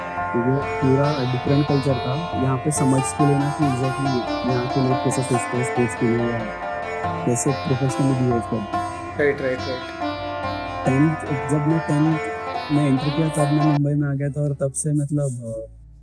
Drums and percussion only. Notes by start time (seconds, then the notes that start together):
0.17 tabla na, tabla ge
0.60 tabla na, tabla ge
0.82 tabla ge
1.04 tabla tin, tabla ge
1.47 tabla na, tabla ge
1.68 tabla ge
1.90 tabla na, tabla ge
2.33 tabla tin, tabla ge
2.76 tabla tin, tabla ge
3.19 tabla na
3.62 tabla na, tabla ge
4.05 tabla tin, tabla ge
4.49 tabla tin, tabla ge
4.70 tabla na
4.80 tabla ke
4.91 tabla na
5.34 tabla na
5.77 tabla tin
5.98 tabla na
6.19 tabla tin
6.61 tabla na
7.04 tabla na, tabla ge
7.46 tabla na, tabla ge
7.67 tabla ge
7.89 tabla te
7.99 tabla te
8.10 tabla ke
8.21 tabla te
8.31 tabla na, tabla ge
8.53 tabla te
8.74 tabla na, tabla ge
9.16 tabla tin, tabla ge
9.58 tabla tin, tabla ge
10.01 tabla na
10.44 tabla na, tabla ge
10.86 tabla tin, tabla ge
11.28 tabla tin, tabla ge
11.70 tabla na
12.12 tabla na
12.54 tabla tin
12.76 tabla na
12.96 tabla tin
13.40 tabla na
13.60 tabla na